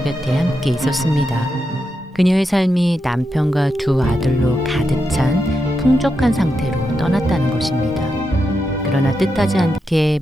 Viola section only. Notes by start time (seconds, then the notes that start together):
Already playing: D3
0.27 C4
0.46 D#3
0.81 C4
0.99 D#3
1.17 G3
1.34 C4
1.50 D#3
1.69 G3
4.03 A4
5.09 F4
6.16 G4
6.53 A4
6.89 A#4
7.25 C5
7.61 A#4
7.96 C5
8.31 B4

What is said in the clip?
곁에 함께 있었습니다. 그녀의 삶이 남편과 두 아들로 가득 찬 풍족한 상태로 떠났다는 것입니다. 그러나 뜻하지 않게